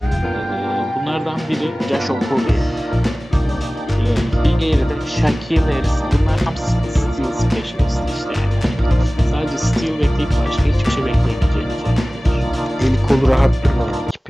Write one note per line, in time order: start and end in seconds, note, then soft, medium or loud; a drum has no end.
0.00 0.13 G#3 medium
0.00 0.21 G#3 medium
0.00 0.10 D#4 medium
0.00 0.21 D#4 medium
0.00 2.45 F4 medium
0.00 1.89 G5 loud
0.10 0.22 F1 loud
0.10 muted hollow-body jazz guitar stroke medium
0.10 closed hi-hat medium
0.23 0.91 G2 medium
0.23 2.46 G2 medium
0.23 2.46 B2 medium
0.23 0.91 A#3 medium
0.23 0.41 B3 medium
0.23 0.91 B3 medium
0.23 0.91 D4 medium
0.23 0.40 F4 loud
0.23 0.91 F4 medium
0.23 0.38 A#4 medium
0.23 2.46 A#4 medium
0.39 muted hollow-body jazz guitar stroke soft
0.51 muted hollow-body jazz guitar stroke soft
0.67 0.79 B3 medium
0.67 0.79 F4 medium
0.67 0.79 A#4 medium
0.80 muted hollow-body jazz guitar stroke soft
1.07 1.22 B3 medium
1.07 1.22 F4 medium
1.07 1.22 A#4 medium
1.23 muted hollow-body jazz guitar stroke soft
1.36 muted hollow-body jazz guitar stroke soft
1.36 snare medium
1.52 muted hollow-body jazz guitar stroke soft
1.52 snare medium
1.63 1.78 B3 medium
1.63 1.78 F4 medium
1.63 1.79 A#4 medium
1.80 1.90 B3 medium
1.80 1.91 F4 medium
1.80 1.91 B4 medium
1.80 snare medium
1.92 2.26 G2 medium
1.92 2.26 A#3 medium
1.92 2.26 B3 medium
1.92 2.26 D4 medium
1.92 2.26 F4 medium
1.92 2.19 B4 medium
1.92 muted hollow-body jazz guitar stroke soft
1.92 snare medium
2.07 muted hollow-body jazz guitar stroke soft
2.21 2.47 A4 medium
2.21 snare loud
2.35 2.46 B3 medium
2.35 2.46 F4 medium
2.35 2.47 A#4 medium
2.35 snare loud
2.46 2.61 C2 medium
2.46 14.11 D#3 medium
2.46 14.11 F3 medium
2.46 2.98 A#3 medium
2.46 14.11 A#3 medium
2.46 2.99 D4 medium
2.46 2.65 D#4 medium
2.46 2.99 D#4 medium
2.46 2.63 F4 loud
2.46 2.99 F4 loud
2.46 2.61 A#4 medium
2.46 14.11 D5 medium
2.46 kick loud
2.46 crash loud
2.62 muted hollow-body jazz guitar stroke medium
2.75 muted hollow-body jazz guitar stroke soft
2.75 closed hi-hat medium
2.91 3.02 A#1 medium
2.91 3.02 D#4 medium
2.91 3.03 F4 medium
2.91 3.03 A#4 medium
2.91 closed hi-hat medium
3.04 muted hollow-body jazz guitar stroke soft
3.04 snare loud
3.04 clap medium
3.21 closed hi-hat soft
3.31 3.54 C2 medium
3.31 3.90 A#3 medium
3.31 3.90 D4 medium
3.31 3.46 D#4 medium
3.31 3.90 D#4 medium
3.31 3.46 F4 medium
3.31 3.90 G4 loud
3.31 3.45 A#4 medium
3.31 kick loud
3.31 closed hi-hat medium
3.47 muted hollow-body jazz guitar stroke soft
3.47 closed hi-hat medium
3.60 muted hollow-body jazz guitar stroke soft
3.60 closed hi-hat medium
3.76 muted hollow-body jazz guitar stroke soft
3.76 closed hi-hat soft
3.87 4.10 G1 medium
3.87 4.02 D#4 medium
3.87 4.02 F4 medium
3.87 4.01 A#4 medium
3.87 clap medium
3.87 closed hi-hat medium
4.03 4.15 D#4 medium
4.03 4.15 F4 medium
4.03 4.14 A#4 medium
4.03 snare soft
4.03 closed hi-hat soft
4.16 4.28 C2 loud
4.16 snare loud
4.16 clap loud
4.32 4.56 A#3 medium
4.32 4.56 D4 medium
4.32 4.56 D#4 medium
4.32 4.56 F4 loud
4.32 muted hollow-body jazz guitar stroke soft
4.32 kick medium
4.43 4.56 A#1 medium
4.43 4.61 D#4 medium
4.43 4.61 F4 medium
4.43 4.60 C5 loud
4.43 kick loud
4.43 closed hi-hat medium
4.61 muted hollow-body jazz guitar stroke medium
4.61 closed hi-hat medium
4.72 4.84 C2 loud
4.72 5.22 A#3 loud
4.72 5.22 D4 medium
4.72 4.89 D#4 medium
4.72 5.22 D#4 medium
4.72 4.89 F4 medium
4.72 5.22 F4 loud
4.72 4.87 A#4 medium
4.72 kick loud
4.72 closed hi-hat medium
4.89 muted hollow-body jazz guitar stroke soft
4.89 closed hi-hat soft
5.01 muted hollow-body jazz guitar stroke soft
5.01 closed hi-hat medium
5.16 5.26 A#1 medium
5.16 5.27 D#4 medium
5.16 5.27 F4 medium
5.16 5.27 A#4 medium
5.16 closed hi-hat medium
5.28 muted hollow-body jazz guitar stroke medium
5.28 snare loud
5.28 clap medium
5.55 5.77 C2 loud
5.55 6.13 A#3 loud
5.55 6.13 D4 medium
5.55 5.69 D#4 medium
5.55 6.13 D#4 medium
5.55 5.70 F4 medium
5.55 6.13 G4 loud
5.55 5.70 A#4 medium
5.55 kick loud
5.55 closed hi-hat medium
5.72 muted hollow-body jazz guitar stroke medium
5.72 closed hi-hat soft
5.84 muted hollow-body jazz guitar stroke soft
5.84 kick medium
5.84 closed hi-hat loud
6.00 muted hollow-body jazz guitar stroke soft
6.12 6.33 G1 medium
6.12 6.26 D#4 medium
6.12 6.26 F4 medium
6.12 6.27 A#4 medium
6.12 kick loud
6.12 clap medium
6.12 closed hi-hat medium
6.28 6.39 D#4 medium
6.28 6.39 F4 medium
6.28 6.39 C5 medium
6.28 snare soft
6.28 closed hi-hat medium
6.38 6.51 C2 medium
6.38 muted hollow-body jazz guitar stroke medium
6.38 snare loud
6.38 clap loud
6.55 6.79 A#3 loud
6.55 6.79 D4 medium
6.55 6.79 D#4 medium
6.55 6.79 F4 medium
6.55 muted hollow-body jazz guitar stroke soft
6.55 closed hi-hat soft
6.68 6.79 A#1 loud
6.68 closed hi-hat medium
6.83 6.94 D#4 medium
6.83 6.95 F4 medium
6.83 6.96 A#4 medium
6.83 closed hi-hat medium
6.95 7.07 C2 loud
6.95 7.45 A#3 medium
6.95 7.45 D4 medium
6.95 7.16 D#4 medium
6.95 7.45 D#4 medium
6.95 7.03 E4 medium
6.95 7.11 F4 medium
6.95 7.10 A#4 loud
6.95 kick loud
6.95 closed hi-hat medium
7.02 7.48 F4 loud
7.11 muted hollow-body jazz guitar stroke medium
7.23 muted hollow-body jazz guitar stroke soft
7.23 closed hi-hat medium
7.39 7.48 A#1 medium
7.39 7.49 D#4 medium
7.39 7.50 F4 medium
7.39 7.50 A#4 medium
7.39 closed hi-hat medium
7.50 muted hollow-body jazz guitar stroke medium
7.50 snare loud
7.50 clap medium
7.67 closed hi-hat soft
7.78 8.00 C2 medium
7.78 8.36 A#3 medium
7.78 8.36 D4 medium
7.78 7.93 D#4 medium
7.78 8.36 D#4 medium
7.78 8.36 F4 loud
7.78 7.93 F4 medium
7.78 7.93 A#4 medium
7.78 kick loud
7.78 closed hi-hat medium
7.94 muted hollow-body jazz guitar stroke soft
7.94 closed hi-hat soft
8.07 muted hollow-body jazz guitar stroke soft
8.07 closed hi-hat loud
8.22 muted hollow-body jazz guitar stroke soft
8.34 8.56 G1 medium
8.34 8.49 D#4 medium
8.34 8.49 F4 medium
8.34 8.50 A#4 medium
8.34 clap medium
8.34 closed hi-hat medium
8.51 8.61 D#4 medium
8.51 8.62 F4 medium
8.51 8.62 A#4 medium
8.51 closed hi-hat soft
8.62 8.75 C2 medium
8.62 muted hollow-body jazz guitar stroke soft
8.62 snare loud
8.62 clap loud
8.78 9.02 A#3 medium
8.78 9.02 D4 medium
8.78 9.03 D#4 medium
8.78 9.03 F4 loud
8.78 muted hollow-body jazz guitar stroke soft
8.78 kick medium
8.89 9.03 A#1 medium
8.89 9.07 D#4 medium
8.89 9.06 F4 loud
8.89 9.05 C5 medium
8.89 kick loud
8.89 closed hi-hat medium
9.06 muted hollow-body jazz guitar stroke soft
9.06 closed hi-hat medium
9.17 9.31 C2 loud
9.17 9.68 A#3 medium
9.17 9.68 D4 medium
9.17 9.35 D#4 medium
9.17 9.68 D#4 medium
9.17 9.26 E4 medium
9.17 9.32 F4 medium
9.17 9.31 A#4 medium
9.17 kick loud
9.17 closed hi-hat medium
9.25 9.72 F4 loud
9.32 muted hollow-body jazz guitar stroke soft
9.46 muted hollow-body jazz guitar stroke soft
9.46 closed hi-hat medium
9.62 9.72 A#1 medium
9.62 9.72 D#4 medium
9.62 9.72 F4 medium
9.62 9.73 A#4 medium
9.62 closed hi-hat medium
9.74 snare loud
9.74 clap medium
10.01 10.24 C2 medium
10.01 10.59 A#3 loud
10.01 10.59 D4 medium
10.01 10.16 D#4 medium
10.01 10.59 D#4 medium
10.01 10.59 F4 loud
10.01 10.16 F4 medium
10.01 10.16 A#4 medium
10.01 kick medium
10.01 closed hi-hat medium
10.17 muted hollow-body jazz guitar stroke medium
10.17 closed hi-hat soft
10.30 muted hollow-body jazz guitar stroke soft
10.30 kick medium
10.30 closed hi-hat loud
10.45 10.53 G4 medium
10.45 muted hollow-body jazz guitar stroke soft
10.45 closed hi-hat soft
10.59 10.80 G1 medium
10.59 10.72 D#4 medium
10.59 10.73 F4 medium
10.59 10.73 A#4 medium
10.59 kick loud
10.59 clap medium
10.59 closed hi-hat medium
10.73 10.85 D#4 soft
10.73 10.85 F4 medium
10.73 10.84 C5 medium
10.73 closed hi-hat soft
10.85 10.98 C2 medium
10.85 11.03 G4 loud
10.85 muted hollow-body jazz guitar stroke soft
10.85 snare loud
10.85 clap loud
11.01 11.25 A#3 loud
11.01 11.25 D4 medium
11.01 11.26 D#4 medium
11.01 11.26 F4 loud
11.01 muted hollow-body jazz guitar stroke medium
11.13 11.26 A#1 loud
11.13 kick loud
11.13 open hi-hat medium
11.29 11.40 D#4 medium
11.29 11.42 F4 medium
11.29 11.43 A#4 medium
11.29 closed hi-hat medium
11.41 11.54 C2 loud
11.41 11.91 A#3 medium
11.41 11.91 D4 medium
11.41 11.91 D#4 medium
11.41 11.59 D#4 medium
11.41 11.91 F4 medium
11.41 11.57 F4 medium
11.41 11.56 A#4 loud
11.41 kick loud
11.41 closed hi-hat medium
11.57 muted hollow-body jazz guitar stroke soft
11.69 muted hollow-body jazz guitar stroke soft
11.69 closed hi-hat medium
11.85 11.95 A#1 medium
11.85 11.95 D#4 medium
11.85 11.96 F4 medium
11.85 11.96 A#4 medium
11.85 closed hi-hat medium
11.97 muted hollow-body jazz guitar stroke soft
11.97 snare loud
11.97 clap medium
12.13 closed hi-hat soft
12.24 12.47 C2 medium
12.24 12.82 A#3 medium
12.24 12.82 D4 medium
12.24 12.39 D#4 medium
12.24 12.83 D#4 medium
12.24 12.39 F4 medium
12.24 12.83 F4 loud
12.24 12.39 A#4 medium
12.24 kick medium
12.24 closed hi-hat medium
12.41 closed hi-hat soft
12.53 muted hollow-body jazz guitar stroke soft
12.53 closed hi-hat medium
12.68 muted hollow-body jazz guitar stroke soft
12.68 closed hi-hat soft
12.81 13.02 G1 medium
12.81 12.95 D#4 medium
12.81 12.95 F4 medium
12.81 12.94 A#4 medium
12.81 clap medium
12.81 closed hi-hat medium
12.95 13.07 D#4 medium
12.95 13.07 F4 medium
12.95 13.07 A#4 medium
12.95 closed hi-hat soft
13.08 13.21 C2 medium
13.08 muted hollow-body jazz guitar stroke medium
13.08 snare loud
13.08 clap medium
13.23 13.49 A#3 medium
13.23 13.49 D4 medium
13.23 13.49 D#4 medium
13.23 13.49 F4 loud
13.23 muted hollow-body jazz guitar stroke medium
13.23 kick medium
13.23 closed hi-hat soft
13.36 13.49 A#1 medium
13.36 13.54 D#4 medium
13.36 13.52 F4 medium
13.36 13.51 C5 loud
13.36 kick loud
13.36 closed hi-hat medium
13.52 muted hollow-body jazz guitar stroke soft
13.52 closed hi-hat medium
13.63 13.77 C2 loud
13.63 14.11 A#3 medium
13.63 14.11 D4 medium
13.63 13.81 D#4 loud
13.63 14.11 D#4 medium
13.63 13.81 F4 medium
13.63 14.11 F4 loud
13.63 13.79 A#4 loud
13.63 kick loud
13.63 closed hi-hat medium
13.81 muted hollow-body jazz guitar stroke soft
13.81 closed hi-hat soft
13.92 muted hollow-body jazz guitar stroke soft
13.92 closed hi-hat medium
14.07 14.11 A#4 medium